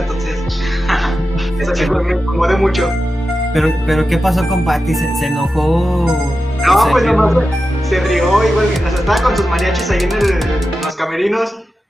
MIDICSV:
0, 0, Header, 1, 8, 480
1, 0, Start_track
1, 0, Key_signature, -1, "major"
1, 0, Tempo, 413793
1, 561, Time_signature, 4, 2, 24, 8
1, 12651, End_track
2, 0, Start_track
2, 0, Title_t, "Digital synth lead"
2, 0, Program_c, 0, 84
2, 3200, Note_on_c, 0, 77, 85
2, 3279, Note_off_c, 0, 77, 0
2, 3320, Note_on_c, 0, 77, 70
2, 3398, Note_off_c, 0, 77, 0
2, 3803, Note_on_c, 0, 77, 80
2, 3879, Note_off_c, 0, 77, 0
2, 3922, Note_on_c, 0, 77, 76
2, 3999, Note_off_c, 0, 77, 0
2, 4158, Note_on_c, 0, 81, 87
2, 4303, Note_off_c, 0, 81, 0
2, 5122, Note_on_c, 0, 79, 89
2, 5265, Note_off_c, 0, 79, 0
2, 5722, Note_on_c, 0, 81, 86
2, 6370, Note_off_c, 0, 81, 0
2, 7037, Note_on_c, 0, 77, 86
2, 7117, Note_off_c, 0, 77, 0
2, 7160, Note_on_c, 0, 77, 70
2, 7238, Note_off_c, 0, 77, 0
2, 7638, Note_on_c, 0, 77, 82
2, 7717, Note_off_c, 0, 77, 0
2, 7760, Note_on_c, 0, 77, 75
2, 7838, Note_off_c, 0, 77, 0
2, 8718, Note_on_c, 0, 79, 90
2, 8863, Note_off_c, 0, 79, 0
2, 9322, Note_on_c, 0, 74, 92
2, 9802, Note_off_c, 0, 74, 0
2, 12651, End_track
3, 0, Start_track
3, 0, Title_t, "Supersaw synth"
3, 0, Program_c, 1, 81
3, 10158, Note_on_c, 1, 65, 88
3, 10159, Note_on_c, 1, 72, 84
3, 10159, Note_on_c, 1, 76, 79
3, 10159, Note_on_c, 1, 79, 84
3, 10160, Note_on_c, 1, 81, 98
3, 10318, Note_off_c, 1, 65, 0
3, 10318, Note_off_c, 1, 72, 0
3, 10318, Note_off_c, 1, 76, 0
3, 10318, Note_off_c, 1, 79, 0
3, 10319, Note_off_c, 1, 81, 0
3, 10520, Note_on_c, 1, 65, 73
3, 10520, Note_on_c, 1, 72, 67
3, 10520, Note_on_c, 1, 81, 83
3, 10521, Note_on_c, 1, 76, 65
3, 10521, Note_on_c, 1, 79, 67
3, 10852, Note_off_c, 1, 65, 0
3, 10852, Note_off_c, 1, 72, 0
3, 10852, Note_off_c, 1, 76, 0
3, 10852, Note_off_c, 1, 79, 0
3, 10852, Note_off_c, 1, 81, 0
3, 10881, Note_on_c, 1, 81, 101
3, 10882, Note_on_c, 1, 65, 91
3, 10882, Note_on_c, 1, 72, 82
3, 10882, Note_on_c, 1, 76, 83
3, 10882, Note_on_c, 1, 79, 81
3, 11213, Note_off_c, 1, 81, 0
3, 11214, Note_off_c, 1, 65, 0
3, 11214, Note_off_c, 1, 72, 0
3, 11214, Note_off_c, 1, 76, 0
3, 11214, Note_off_c, 1, 79, 0
3, 11242, Note_on_c, 1, 65, 94
3, 11242, Note_on_c, 1, 72, 85
3, 11242, Note_on_c, 1, 76, 88
3, 11242, Note_on_c, 1, 81, 102
3, 11243, Note_on_c, 1, 79, 86
3, 11399, Note_off_c, 1, 65, 0
3, 11399, Note_off_c, 1, 72, 0
3, 11399, Note_off_c, 1, 76, 0
3, 11399, Note_off_c, 1, 79, 0
3, 11399, Note_off_c, 1, 81, 0
3, 11723, Note_on_c, 1, 72, 87
3, 11723, Note_on_c, 1, 79, 88
3, 11723, Note_on_c, 1, 81, 105
3, 11724, Note_on_c, 1, 65, 98
3, 11724, Note_on_c, 1, 76, 86
3, 11879, Note_off_c, 1, 72, 0
3, 11879, Note_off_c, 1, 79, 0
3, 11879, Note_off_c, 1, 81, 0
3, 11880, Note_off_c, 1, 65, 0
3, 11880, Note_off_c, 1, 76, 0
3, 12081, Note_on_c, 1, 65, 90
3, 12081, Note_on_c, 1, 72, 82
3, 12081, Note_on_c, 1, 81, 102
3, 12082, Note_on_c, 1, 76, 82
3, 12082, Note_on_c, 1, 79, 82
3, 12239, Note_off_c, 1, 65, 0
3, 12239, Note_off_c, 1, 72, 0
3, 12239, Note_off_c, 1, 81, 0
3, 12240, Note_off_c, 1, 76, 0
3, 12240, Note_off_c, 1, 79, 0
3, 12442, Note_on_c, 1, 65, 75
3, 12442, Note_on_c, 1, 72, 65
3, 12442, Note_on_c, 1, 76, 67
3, 12442, Note_on_c, 1, 81, 80
3, 12443, Note_on_c, 1, 79, 68
3, 12651, Note_off_c, 1, 65, 0
3, 12651, Note_off_c, 1, 72, 0
3, 12651, Note_off_c, 1, 76, 0
3, 12651, Note_off_c, 1, 79, 0
3, 12651, Note_off_c, 1, 81, 0
3, 12651, End_track
4, 0, Start_track
4, 0, Title_t, "Tine electric piano"
4, 0, Program_c, 2, 4
4, 0, Control_c, 2, 64, 127
4, 0, Note_on_c, 2, 53, 69
4, 0, Note_on_c, 2, 60, 62
4, 0, Note_on_c, 2, 64, 63
4, 0, Note_on_c, 2, 69, 75
4, 0, Note_on_c, 2, 72, 80
4, 521, Note_off_c, 2, 53, 0
4, 529, Note_off_c, 2, 60, 0
4, 537, Note_off_c, 2, 64, 0
4, 539, Note_on_c, 2, 53, 83
4, 545, Note_off_c, 2, 69, 0
4, 554, Note_on_c, 2, 60, 76
4, 569, Note_on_c, 2, 64, 78
4, 584, Note_on_c, 2, 69, 94
4, 1242, Note_off_c, 2, 53, 0
4, 1249, Note_off_c, 2, 60, 0
4, 1257, Note_off_c, 2, 64, 0
4, 1258, Note_on_c, 2, 53, 77
4, 1264, Note_off_c, 2, 69, 0
4, 1273, Note_on_c, 2, 60, 66
4, 1289, Note_on_c, 2, 64, 68
4, 1304, Note_on_c, 2, 69, 82
4, 1842, Note_off_c, 2, 53, 0
4, 1850, Note_off_c, 2, 60, 0
4, 1857, Note_off_c, 2, 64, 0
4, 1865, Note_off_c, 2, 69, 0
4, 1873, Note_on_c, 2, 53, 85
4, 1880, Note_on_c, 2, 60, 75
4, 1888, Note_on_c, 2, 64, 78
4, 1895, Note_on_c, 2, 74, 92
4, 2223, Note_off_c, 2, 53, 0
4, 2226, Note_off_c, 2, 60, 0
4, 2230, Note_off_c, 2, 64, 0
4, 2234, Note_off_c, 2, 74, 0
4, 2255, Control_c, 2, 64, 0
4, 2267, Note_off_c, 2, 72, 0
4, 2458, Note_on_c, 2, 46, 85
4, 2472, Note_on_c, 2, 58, 81
4, 2476, Control_c, 2, 64, 127
4, 2488, Note_on_c, 2, 62, 82
4, 2504, Note_on_c, 2, 69, 97
4, 3161, Note_off_c, 2, 46, 0
4, 3168, Note_off_c, 2, 58, 0
4, 3176, Note_off_c, 2, 62, 0
4, 3178, Note_on_c, 2, 46, 69
4, 3184, Note_off_c, 2, 69, 0
4, 3194, Note_on_c, 2, 58, 61
4, 3210, Note_on_c, 2, 62, 60
4, 3225, Note_on_c, 2, 69, 77
4, 4361, Note_off_c, 2, 46, 0
4, 4369, Note_off_c, 2, 58, 0
4, 4377, Note_off_c, 2, 62, 0
4, 4378, Note_on_c, 2, 46, 84
4, 4385, Note_off_c, 2, 69, 0
4, 4394, Note_on_c, 2, 58, 81
4, 4409, Note_on_c, 2, 62, 77
4, 4424, Note_on_c, 2, 69, 96
4, 5081, Note_off_c, 2, 46, 0
4, 5089, Note_off_c, 2, 58, 0
4, 5097, Note_off_c, 2, 62, 0
4, 5101, Note_on_c, 2, 46, 75
4, 5104, Note_off_c, 2, 69, 0
4, 5116, Note_on_c, 2, 58, 70
4, 5132, Note_on_c, 2, 62, 67
4, 5146, Note_on_c, 2, 69, 82
4, 5683, Note_off_c, 2, 46, 0
4, 5691, Note_off_c, 2, 58, 0
4, 5699, Note_off_c, 2, 62, 0
4, 5700, Note_on_c, 2, 46, 70
4, 5706, Note_off_c, 2, 69, 0
4, 5716, Note_on_c, 2, 58, 66
4, 5733, Note_on_c, 2, 62, 66
4, 5748, Note_on_c, 2, 70, 78
4, 6282, Note_off_c, 2, 46, 0
4, 6290, Note_off_c, 2, 58, 0
4, 6298, Note_off_c, 2, 62, 0
4, 6298, Note_on_c, 2, 48, 86
4, 6306, Note_off_c, 2, 70, 0
4, 6314, Note_on_c, 2, 60, 81
4, 6328, Note_on_c, 2, 63, 78
4, 6335, Control_c, 2, 64, 0
4, 6344, Note_on_c, 2, 70, 99
4, 6507, Control_c, 2, 64, 127
4, 7001, Note_off_c, 2, 48, 0
4, 7009, Note_off_c, 2, 60, 0
4, 7016, Note_off_c, 2, 63, 0
4, 7017, Note_on_c, 2, 48, 72
4, 7024, Note_off_c, 2, 70, 0
4, 7033, Note_on_c, 2, 60, 66
4, 7047, Note_on_c, 2, 63, 65
4, 7063, Note_on_c, 2, 70, 79
4, 8201, Note_off_c, 2, 48, 0
4, 8209, Note_off_c, 2, 60, 0
4, 8216, Note_off_c, 2, 63, 0
4, 8217, Note_on_c, 2, 48, 89
4, 8224, Note_off_c, 2, 70, 0
4, 8231, Note_on_c, 2, 60, 79
4, 8247, Note_on_c, 2, 63, 80
4, 8263, Note_on_c, 2, 70, 97
4, 8921, Note_off_c, 2, 48, 0
4, 8928, Note_off_c, 2, 60, 0
4, 8936, Note_off_c, 2, 63, 0
4, 8937, Note_on_c, 2, 48, 76
4, 8944, Note_off_c, 2, 70, 0
4, 8951, Note_on_c, 2, 60, 72
4, 8967, Note_on_c, 2, 63, 70
4, 8984, Note_on_c, 2, 70, 86
4, 9521, Note_off_c, 2, 48, 0
4, 9529, Note_off_c, 2, 60, 0
4, 9537, Note_off_c, 2, 63, 0
4, 9538, Note_on_c, 2, 48, 84
4, 9545, Note_off_c, 2, 70, 0
4, 9553, Note_on_c, 2, 60, 79
4, 9569, Note_on_c, 2, 63, 80
4, 9585, Note_on_c, 2, 74, 99
4, 10121, Note_off_c, 2, 48, 0
4, 10128, Note_off_c, 2, 60, 0
4, 10135, Note_on_c, 2, 53, 90
4, 10136, Note_off_c, 2, 63, 0
4, 10144, Note_off_c, 2, 74, 0
4, 10150, Note_on_c, 2, 60, 82
4, 10165, Note_on_c, 2, 64, 80
4, 10178, Control_c, 2, 64, 0
4, 10180, Note_on_c, 2, 69, 102
4, 10388, Control_c, 2, 64, 127
4, 10840, Note_off_c, 2, 53, 0
4, 10847, Note_off_c, 2, 60, 0
4, 10855, Note_off_c, 2, 64, 0
4, 10857, Note_on_c, 2, 53, 69
4, 10862, Note_off_c, 2, 69, 0
4, 10873, Note_on_c, 2, 60, 65
4, 10889, Note_on_c, 2, 64, 65
4, 10903, Note_on_c, 2, 69, 79
4, 12041, Note_off_c, 2, 53, 0
4, 12049, Note_off_c, 2, 60, 0
4, 12056, Note_on_c, 2, 53, 88
4, 12057, Note_off_c, 2, 64, 0
4, 12064, Note_off_c, 2, 69, 0
4, 12072, Note_on_c, 2, 60, 85
4, 12088, Note_on_c, 2, 64, 82
4, 12103, Note_on_c, 2, 69, 100
4, 12651, Note_off_c, 2, 53, 0
4, 12651, Note_off_c, 2, 60, 0
4, 12651, Note_off_c, 2, 64, 0
4, 12651, Note_off_c, 2, 69, 0
4, 12651, End_track
5, 0, Start_track
5, 0, Title_t, "String section"
5, 0, Program_c, 3, 48
5, 0, Note_on_c, 3, 53, 71
5, 0, Note_on_c, 3, 60, 65
5, 0, Note_on_c, 3, 64, 66
5, 0, Note_on_c, 3, 69, 76
5, 2196, Note_off_c, 3, 53, 0
5, 2196, Note_off_c, 3, 60, 0
5, 2196, Note_off_c, 3, 64, 0
5, 2196, Note_off_c, 3, 69, 0
5, 2238, Note_on_c, 3, 58, 67
5, 2241, Note_on_c, 3, 62, 80
5, 6280, Note_off_c, 3, 62, 0
5, 6318, Note_on_c, 3, 48, 73
5, 6318, Note_on_c, 3, 55, 68
5, 6319, Note_on_c, 3, 63, 85
5, 10113, Note_off_c, 3, 58, 0
5, 10121, Note_off_c, 3, 48, 0
5, 10121, Note_off_c, 3, 55, 0
5, 10122, Note_off_c, 3, 63, 0
5, 10159, Note_on_c, 3, 60, 68
5, 10159, Note_on_c, 3, 64, 71
5, 10159, Note_on_c, 3, 69, 85
5, 10160, Note_on_c, 3, 53, 73
5, 12651, Note_off_c, 3, 53, 0
5, 12651, Note_off_c, 3, 60, 0
5, 12651, Note_off_c, 3, 64, 0
5, 12651, Note_off_c, 3, 69, 0
5, 12651, End_track
6, 0, Start_track
6, 0, Title_t, "808-style bass"
6, 0, Program_c, 4, 38
6, 0, Note_on_c, 4, 29, 83
6, 538, Note_off_c, 4, 29, 0
6, 559, Note_on_c, 4, 29, 82
6, 2217, Note_off_c, 4, 29, 0
6, 2239, Note_on_c, 4, 34, 82
6, 4136, Note_off_c, 4, 34, 0
6, 4159, Note_on_c, 4, 34, 81
6, 6057, Note_off_c, 4, 34, 0
6, 6320, Note_on_c, 4, 36, 84
6, 8217, Note_off_c, 4, 36, 0
6, 8238, Note_on_c, 4, 36, 86
6, 10136, Note_off_c, 4, 36, 0
6, 10160, Note_on_c, 4, 29, 91
6, 10865, Note_off_c, 4, 29, 0
6, 10881, Note_on_c, 4, 36, 90
6, 11346, Note_off_c, 4, 36, 0
6, 11481, Note_on_c, 4, 29, 88
6, 12306, Note_off_c, 4, 29, 0
6, 12651, End_track
7, 0, Start_track
7, 0, Title_t, "Riser"
7, 0, Program_c, 5, 103
7, 6322, Note_on_c, 5, 60, 69
7, 10161, Note_off_c, 5, 60, 0
7, 10161, Note_on_c, 5, 60, 73
7, 12651, Note_off_c, 5, 60, 0
7, 12651, End_track
8, 0, Start_track
8, 0, Title_t, "Drums"
8, 10160, Note_on_c, 9, 36, 109
8, 10160, Note_on_c, 9, 42, 77
8, 10276, Note_off_c, 9, 36, 0
8, 10276, Note_off_c, 9, 42, 0
8, 10400, Note_on_c, 9, 42, 62
8, 10516, Note_off_c, 9, 42, 0
8, 10521, Note_on_c, 9, 36, 54
8, 10637, Note_off_c, 9, 36, 0
8, 10639, Note_on_c, 9, 42, 72
8, 10755, Note_off_c, 9, 42, 0
8, 10881, Note_on_c, 9, 42, 64
8, 10997, Note_off_c, 9, 42, 0
8, 11121, Note_on_c, 9, 42, 73
8, 11237, Note_off_c, 9, 42, 0
8, 11362, Note_on_c, 9, 42, 62
8, 11478, Note_off_c, 9, 42, 0
8, 11601, Note_on_c, 9, 42, 74
8, 11717, Note_off_c, 9, 42, 0
8, 11723, Note_on_c, 9, 42, 61
8, 11839, Note_off_c, 9, 42, 0
8, 11842, Note_on_c, 9, 36, 96
8, 11842, Note_on_c, 9, 42, 46
8, 11882, Note_off_c, 9, 42, 0
8, 11882, Note_on_c, 9, 42, 61
8, 11922, Note_off_c, 9, 42, 0
8, 11922, Note_on_c, 9, 42, 75
8, 11958, Note_off_c, 9, 36, 0
8, 12038, Note_off_c, 9, 42, 0
8, 12081, Note_on_c, 9, 42, 77
8, 12082, Note_on_c, 9, 36, 117
8, 12197, Note_off_c, 9, 42, 0
8, 12198, Note_off_c, 9, 36, 0
8, 12322, Note_on_c, 9, 42, 62
8, 12438, Note_off_c, 9, 42, 0
8, 12562, Note_on_c, 9, 42, 75
8, 12651, Note_off_c, 9, 42, 0
8, 12651, End_track
0, 0, End_of_file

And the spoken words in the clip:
entonces eso sí me incomodé mucho. Pero, pero ¿qué pasó con Patty? ¿Se, se enojó? No, ¿O se pues rió? nomás se rió, igual, o sea, estaba con sus mariachis ahí en, el- en los camerinos